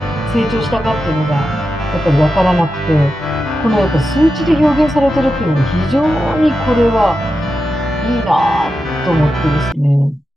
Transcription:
0.00 0.10 G1 medium
0.00 0.10 G2 medium
0.00 0.19 B3 medium
0.00 0.71 B4 medium
0.00 0.72 D5 medium
0.13 0.34 A1 medium
0.13 0.34 A2 medium
0.36 0.57 G1 medium
0.36 0.57 G2 medium
0.36 0.66 D4 medium
0.60 0.81 F1 medium
0.60 0.81 F2 medium
0.83 1.13 G1 medium
0.83 1.13 G2 medium
0.83 1.45 C4 medium
0.83 1.65 A4 medium
0.83 1.13 E5 medium
1.31 1.52 A1 medium
1.31 1.52 A2 medium
1.31 1.61 F5 medium
1.55 2.57 G1 medium
1.55 2.57 G2 medium
1.55 1.76 D4 medium
1.78 2.60 E4 medium
1.78 2.60 G4 medium
1.78 2.60 E5 medium
2.72 3.02 G1 medium
2.72 3.02 G2 medium
2.72 2.93 G4 medium
2.72 3.54 B4 medium
2.96 3.17 F#4 medium
3.20 3.41 D2 medium
3.20 3.40 D3 medium
3.20 3.41 E4 medium
3.44 3.64 C2 medium
3.44 3.64 C3 medium
3.44 4.45 D4 medium
3.68 4.28 B1 medium
3.68 4.28 B2 medium
3.68 4.48 D5 medium
4.37 4.58 A1 medium
4.37 4.58 A2 medium
4.61 4.90 G1 medium
4.61 4.90 G2 medium
4.61 4.81 C4 medium
4.61 4.90 E5 medium
4.84 5.05 D4 medium
5.07 5.37 E1 medium
5.07 5.37 E2 medium
5.07 5.28 E4 medium
5.07 5.37 C5 medium
5.32 5.52 C4 medium
5.55 5.84 F#1 medium
5.55 5.84 F#2 medium
5.55 5.75 D4 medium
5.55 5.84 D5 medium
5.79 5.99 E4 medium
6.02 6.31 A1 medium
6.02 6.31 A2 medium
6.02 6.22 D4 medium
6.02 6.31 F#5 medium
6.25 6.46 C4 medium
6.48 7.09 G1 loud
6.48 7.09 G2 medium
6.48 6.78 D4 medium
6.48 7.29 E5 medium
6.95 7.15 E4 medium
7.18 7.39 A1 medium
7.18 7.39 A2 medium
7.18 8.20 D4 medium
7.41 8.23 B1 medium
7.41 8.23 B2 medium
7.41 8.23 D5 medium
8.36 8.57 E2 medium
8.36 8.57 E3 medium
8.36 8.66 E4 medium
8.36 9.19 G4 medium
8.36 8.66 E5 medium
8.60 8.81 D2 medium
8.60 8.81 D3 medium
8.84 9.05 C2 medium
8.84 9.05 C3 medium
8.84 9.05 B3 medium
8.84 9.14 F#5 medium
9.08 9.72 B1 medium
9.08 9.72 B2 medium
9.08 9.30 A3 medium
9.33 9.72 G3 medium
9.33 9.72 E4 medium
9.33 9.72 G5 medium

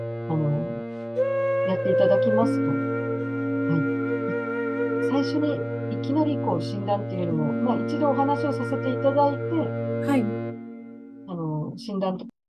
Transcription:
0.00 7.30 A#2 medium
1.16 1.79 C#5 medium
1.79 2.42 C5 medium
1.79 1.84 C#5 medium
2.41 7.76 C#4 medium
2.41 3.17 A#4 medium
3.18 6.17 A#4 medium
7.31 10.50 A#2 medium
7.31 10.49 A#3 medium
7.31 10.49 A#4 medium

